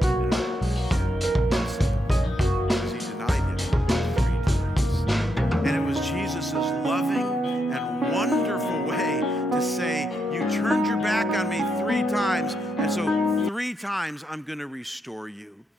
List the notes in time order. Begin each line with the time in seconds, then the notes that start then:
Already playing: B2 F#3 D#4
0.02 B1 A#3 F#4, kick, closed hi-hat
0.32 F#3, snare, closed hi-hat
0.61 B1 G#3, open hi-hat
0.76 A#3
0.90 F#1 F#2 D#4 A#4, kick, closed hi-hat
1.21 E3 A#4, closed hi-hat
1.35 A#1, kick
1.50 A#3 C#5, snare, closed hi-hat
1.80 G#1 E3, kick, closed hi-hat
2.09 A#1 C#4 D#5, kick, closed hi-hat
2.24 D#4
2.39 F#1 A#3 F#4, kick, closed hi-hat
2.69 E3, snare, closed hi-hat
2.98 A#3, closed hi-hat
3.28 F#1 F#2 D#4 A#4, kick, closed hi-hat
3.57 E3, closed hi-hat
3.72 E1 G#4, kick
3.87 E1 A#3 G#4, snare, closed hi-hat
4.17 A#1 E3 A#4, kick, closed hi-hat
4.47 F#1 D#4, kick, closed hi-hat
4.76 A#3, muted picked electric bass stroke, kick, closed hi-hat
4.92 E1
5.07 G#1 E3, snare
5.36 B1 A#3, mid tom
5.51 floor tom
5.65 C#3 C#4 D#4
5.96 B3 D#4
6.25 E3
6.55 B3 D#4
6.85 E3 C#4
7.14 B3
7.44 E3
7.74 B3
8.01 B2 C#4 D#4
8.32 A#3 D#4
8.63 F#3
8.91 A#3 D#4
9.21 F#3 C#4
9.51 B3
9.81 F#3
10.11 A#3
10.40 G#2 C#4 D#4
10.70 B3 D#4
11.00 F#3
11.29 B3 D#4
11.59 F#3 C#4
11.89 B3
12.18 F#3
12.48 B3
12.77 G#2 C#4 D#4
13.07 B3 D#4
13.38 F#3